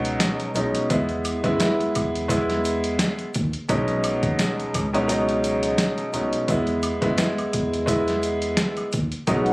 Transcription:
Already playing: C#2 B2 F#3 G#3 C#4 D#4
0.05 closed hi-hat
0.20 snare, closed hi-hat, shaker
0.40 closed hi-hat
0.55 B1 B2 F#3 G#3 C#4 D#4, closed hi-hat, shaker
0.75 closed hi-hat
0.90 E2 G#3 B3 E4, kick, closed hi-hat, shaker
1.09 closed hi-hat
1.25 closed hi-hat, high woodblock, shaker
1.44 F#2 G#3 B3 E4, kick, closed hi-hat
1.60 G#3 B3 E4, snare, closed hi-hat, shaker
1.79 E2, closed hi-hat
1.95 E2, kick, closed hi-hat, high woodblock, shaker
2.15 closed hi-hat
2.28 G#3 B3 E4, kick, closed hi-hat, shaker
2.50 snare, closed hi-hat
2.65 closed hi-hat, shaker
2.84 closed hi-hat
2.99 snare, closed hi-hat, shaker
3.19 closed hi-hat
3.34 D#2, kick, closed hi-hat, shaker
3.53 closed hi-hat
3.69 B1 B2 F#3 G#3 C#4 D#4, kick, closed hi-hat, shaker
3.88 closed hi-hat
4.04 closed hi-hat, high woodblock, shaker
4.23 D#2, kick, closed hi-hat
4.39 snare, closed hi-hat, shaker
4.58 C#2, closed hi-hat
4.74 C#2, kick, closed hi-hat, high woodblock, shaker
4.93 B2 F#3 G#3 C#4 D#4, closed hi-hat
5.07 B2 F#3 G#3 C#4 D#4, closed hi-hat, shaker
5.29 closed hi-hat
5.44 closed hi-hat, shaker
5.63 closed hi-hat
5.78 snare, closed hi-hat, shaker
5.98 closed hi-hat
6.13 B1 B2 F#3 G#3 C#4 D#4, closed hi-hat, shaker
6.33 closed hi-hat
6.48 E2 G#3 B3 E4, kick, closed hi-hat, shaker
6.67 closed hi-hat
6.83 closed hi-hat, high woodblock, shaker
7.02 F#2 G#3 B3 E4, kick, closed hi-hat
7.18 G#3 B3 E4, snare, closed hi-hat, shaker
7.38 E2, closed hi-hat, high woodblock
7.53 E2, kick, closed hi-hat, shaker
7.74 closed hi-hat
7.86 G#3 B3 E4, kick, closed hi-hat, shaker
8.08 snare, closed hi-hat
8.23 closed hi-hat, shaker
8.42 closed hi-hat
8.57 snare, closed hi-hat, shaker
8.77 closed hi-hat, high woodblock
8.92 D#2, kick, closed hi-hat, shaker
9.12 closed hi-hat
9.27 B1 B2 F#3 G#3 C#4 D#4 G#4 B4 F#5, kick, closed hi-hat, shaker
9.46 closed hi-hat

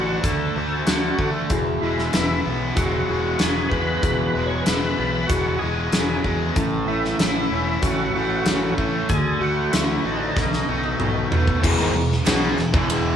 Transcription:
Already playing: A1 D3 A3 D4 F#4
0.23 D2 D3 A3 A4, kick, closed hi-hat
0.56 D2 A3 F#4
0.86 D2 D3 D4 F#4, snare, closed hi-hat
1.18 D3 A3, kick
1.50 E1 E2 E4 F#4 G#4, kick, closed hi-hat
1.81 E1 G#3 E4
1.99 snare
2.12 E1 E4 F#4 B4, snare, closed hi-hat
2.45 B1 B3
2.75 E1 F#3 G#3 E4 F#4 G#4, kick, closed hi-hat
3.08 E1 G#3 E4 F#4 G#4
3.38 E1 F#3 B3 E4 F#4 G#4, snare, closed hi-hat
3.69 E2 G#3 B4, kick
4.02 E1 E2 E4 F#4 G#4, kick, closed hi-hat
4.35 E1 G#3
4.46 C#5
4.61 B4
4.66 E1 E4 F#4 G#4, snare, closed hi-hat
4.98 B1 B3
5.27 E1 F#3 G#3 E4 F#4, kick, closed hi-hat
5.31 G#4
5.59 E1 G#3 E4 F#4 G#4
5.92 E1 F#3 B3 E4 F#4 G#4, snare, closed hi-hat
6.24 E2 G#3, kick
6.55 A1 A2 C#4 E4 A4, kick, closed hi-hat
6.87 A1 A3 E4
7.05 snare
7.19 A1 C#4 E4 A4, snare, closed hi-hat
7.51 E1 C#4
7.82 A1 E3 A3 C#4 E4 F#4 A4, kick, closed hi-hat
8.14 A1 A3 C#4 E4 A4
8.45 A1 E3 C#4 E4 A4, snare, closed hi-hat
8.78 A2 A3, kick
9.09 D2 D3 A3 D4 F#4 G#4, kick, closed hi-hat
9.41 D2 A3 F#4
9.73 D2 D4 E4 F#4 A4, snare, closed hi-hat
10.04 A1 D4 D#4
10.36 B1 B2 B3 D#4 A4, kick, snare
10.53 snare
10.68 B1 A3 B3 D#4 F#4 A4
10.84 mid tom
10.99 B1 D#3 B3 D#4 A4, mid tom
11.31 B2 A3, floor tom
11.48 kick
11.63 E1 E2 B2 B3 E4 G#4, kick, crash
11.78 G#1 G#2 D#3
11.94 E1 E2 B2
12.12 snare
12.25 B1 B2 F#3 B3 E4 G#4, snare, clap, ride bell
12.57 E1 E2 B2, snare, clap
12.72 E1 E2 B2 E3, kick
12.90 B3 E4 G#4, ride bell

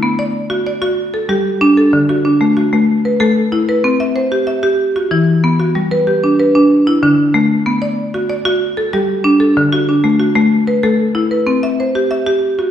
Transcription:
Already playing: E4
0.03 B3
0.19 D5
0.50 F#4
0.67 D5
0.82 F#4
1.14 A4
1.29 G3 G4
1.61 D4
1.77 A4
1.93 D3
2.09 F#4
2.25 D4
2.41 A3
2.57 F#4
2.73 A3
3.05 B4
3.20 A3 A4
3.52 E4
3.69 B4
3.84 C4
4.00 E5
4.16 C5
4.32 G4
4.47 E5
4.63 G4
4.96 F#4
5.11 E3 E4
5.44 B3
5.60 F#4
5.75 G3
5.91 B4
6.07 G4
6.24 D4
6.40 B4
6.55 D4
6.87 E4
7.03 D3 D4
7.34 A3
7.66 B3
7.82 D5
8.14 F#4
8.30 D5
8.45 F#4
8.77 A4
8.93 G3 G4
9.24 D4
9.40 A4
9.57 D3
9.72 F#4
9.89 D4
10.04 A3
10.20 F#4
10.35 A3
10.67 B4
10.83 A3 A4
11.15 E4
11.31 B4
11.47 C4
11.63 E5
11.80 C5
11.95 G4
12.11 E5
12.27 G4
12.59 F#4

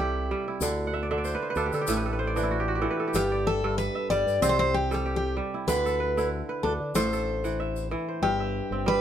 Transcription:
Already playing: C2 C3 G3 C4 A4
0.00 E4 G4
0.31 G3
0.48 E4
0.60 D2 D3, shaker
0.87 F#5
0.94 E5
1.03 D5
1.11 D3 E5
1.18 D5
1.24 C5, shaker
1.35 B4
1.42 C5
1.50 B4
1.55 D2 D4 A4, shaker
1.66 G4
1.73 D3 A4, shaker
1.81 G4
1.87 A1 A2 A4, shaker
1.97 B4
2.06 A4
2.13 B4
2.19 C5
2.27 D5
2.36 E3 D4, shaker
2.43 E4
2.51 F#4
2.60 G4
2.68 F#4
2.75 G4
2.82 E3 A4
2.91 B4
3.00 A4
3.08 G4
3.14 G1 G2 G4, shaker
3.32 D5
3.47 A4 E5
3.64 G2 A4
3.78 B4, shaker
3.95 E5
4.09 G1 G3 D5, shaker
4.26 G2, shaker
4.41 C2 C3 C4 C5, shaker
4.49 C5
4.59 C4 C5
4.74 G4
4.91 G3 G4 A4, shaker
5.06 G4
5.16 G4
5.37 G3
5.54 E4
5.67 D2 D3 B4, shaker
5.86 A4, shaker
6.00 B4
6.17 D3 E4, shaker
6.49 B4
6.63 D2 D4 A4
6.80 D3
6.94 A1 A2 A4 C5, shaker
7.13 A4, shaker
7.44 E3 F#5, shaker
7.60 E5
7.76 shaker
7.91 E3
8.08 C5
8.22 G1 G2 G4
8.40 E5
8.71 G1 C4
8.86 G3 B4

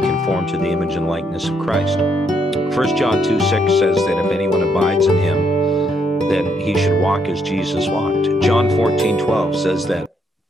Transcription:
Already playing: G3
0.02 C3 G4
0.30 E3
0.59 G3
0.88 D4
1.43 E3
1.71 G2 D3 B3 D4
1.99 D3
2.29 F#4
2.55 D3
2.84 E4
3.11 D3 F#4
3.39 G2 G4
3.67 G3
3.97 B4
4.24 G3
4.52 A4
4.78 G3 G4
5.00 B4
5.06 G2 A4
5.34 D3
5.88 D3
6.21 B4
6.45 D3
6.74 G2 A4
7.02 D3
7.58 D3
7.77 F#4
7.87 G4
8.14 D3
8.41 G2 F#4
8.71 D3
8.85 A4
8.99 B4
9.28 D3
9.54 B4
9.84 D3

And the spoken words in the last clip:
conformed to the image and likeness of Christ. First John 2 6 says that if anyone abides in him, then he should walk as Jesus walked. John 14 12 says that